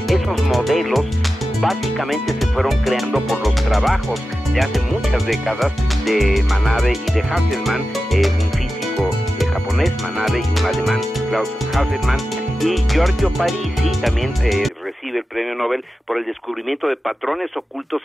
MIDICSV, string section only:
0, 0, Header, 1, 2, 480
1, 0, Start_track
1, 0, Tempo, 582524
1, 70, Time_signature, 4, 2, 24, 8
1, 12100, End_track
2, 0, Start_track
2, 0, Title_t, "String section"
2, 0, Program_c, 0, 48
2, 0, Note_on_c, 0, 57, 92
2, 0, Note_on_c, 0, 59, 78
2, 0, Note_on_c, 0, 64, 84
2, 0, Note_on_c, 0, 71, 76
2, 2075, Note_on_c, 0, 62, 80
2, 2155, Note_on_c, 0, 66, 84
2, 3534, Note_off_c, 0, 59, 0
2, 3536, Note_off_c, 0, 64, 0
2, 6013, Note_on_c, 0, 64, 74
2, 6156, Note_on_c, 0, 59, 74
2, 6681, Note_off_c, 0, 62, 0
2, 7000, Note_off_c, 0, 66, 0
2, 9659, Note_off_c, 0, 57, 0
2, 9669, Note_on_c, 0, 57, 93
2, 9999, Note_on_c, 0, 62, 86
2, 10357, Note_on_c, 0, 66, 78
2, 10359, Note_off_c, 0, 64, 0
2, 10663, Note_off_c, 0, 59, 0
2, 12100, Note_off_c, 0, 57, 0
2, 12100, Note_off_c, 0, 62, 0
2, 12100, Note_off_c, 0, 66, 0
2, 12100, Note_off_c, 0, 71, 0
2, 12100, End_track
0, 0, End_of_file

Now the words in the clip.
Esos modelos básicamente se fueron creando por los trabajos de hace muchas décadas de Manabe y de Hasselmann, eh, un físico eh, japonés, Manabe, y un alemán, Klaus Hasselmann, y Giorgio Parisi también eh, recibe el premio Nobel por el descubrimiento de patrones ocultos